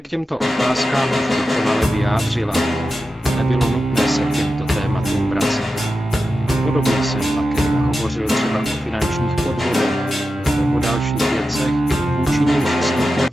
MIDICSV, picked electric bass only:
0, 0, Header, 1, 2, 480
1, 0, Start_track
1, 0, Key_signature, 0, "minor"
1, 0, Tempo, 720288
1, 1210, Time_signature, 4, 2, 24, 8
1, 8850, End_track
2, 0, Start_track
2, 0, Title_t, "Picked electric bass"
2, 0, Program_c, 0, 34
2, 1214, Note_on_c, 0, 33, 93
2, 1434, Note_off_c, 0, 33, 0
2, 1443, Note_on_c, 0, 33, 71
2, 1668, Note_off_c, 0, 33, 0
2, 1688, Note_on_c, 0, 40, 90
2, 1911, Note_off_c, 0, 40, 0
2, 1924, Note_on_c, 0, 33, 73
2, 2148, Note_off_c, 0, 33, 0
2, 2166, Note_on_c, 0, 36, 97
2, 2619, Note_off_c, 0, 36, 0
2, 2649, Note_on_c, 0, 38, 91
2, 3101, Note_off_c, 0, 38, 0
2, 3126, Note_on_c, 0, 33, 91
2, 3349, Note_off_c, 0, 33, 0
2, 3366, Note_on_c, 0, 31, 88
2, 3589, Note_off_c, 0, 31, 0
2, 3609, Note_on_c, 0, 33, 79
2, 3830, Note_off_c, 0, 33, 0
2, 3846, Note_on_c, 0, 33, 90
2, 4300, Note_off_c, 0, 33, 0
2, 4330, Note_on_c, 0, 36, 87
2, 4781, Note_off_c, 0, 36, 0
2, 4803, Note_on_c, 0, 38, 91
2, 5028, Note_off_c, 0, 38, 0
2, 5050, Note_on_c, 0, 38, 93
2, 5272, Note_off_c, 0, 38, 0
2, 5285, Note_on_c, 0, 38, 79
2, 5509, Note_off_c, 0, 38, 0
2, 5525, Note_on_c, 0, 45, 90
2, 5749, Note_off_c, 0, 45, 0
2, 5767, Note_on_c, 0, 38, 71
2, 5991, Note_off_c, 0, 38, 0
2, 6009, Note_on_c, 0, 41, 94
2, 6463, Note_off_c, 0, 41, 0
2, 6481, Note_on_c, 0, 43, 93
2, 6939, Note_off_c, 0, 43, 0
2, 6970, Note_on_c, 0, 38, 97
2, 7193, Note_off_c, 0, 38, 0
2, 7204, Note_on_c, 0, 36, 84
2, 7430, Note_off_c, 0, 36, 0
2, 7444, Note_on_c, 0, 38, 74
2, 7670, Note_off_c, 0, 38, 0
2, 7679, Note_on_c, 0, 38, 85
2, 7907, Note_off_c, 0, 38, 0
2, 7936, Note_on_c, 0, 41, 89
2, 8157, Note_off_c, 0, 41, 0
2, 8175, Note_on_c, 0, 38, 84
2, 8396, Note_off_c, 0, 38, 0
2, 8406, Note_on_c, 0, 41, 95
2, 8850, Note_off_c, 0, 41, 0
2, 8850, End_track
0, 0, End_of_file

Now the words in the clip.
k těmto otázkám již dokonale vyjádřila. Nebylo nutné se k těmto tématům vracet. Podobně jsem také nehovořil třeba o finančních podvodech nebo o dalších věcech, vůči nimž církev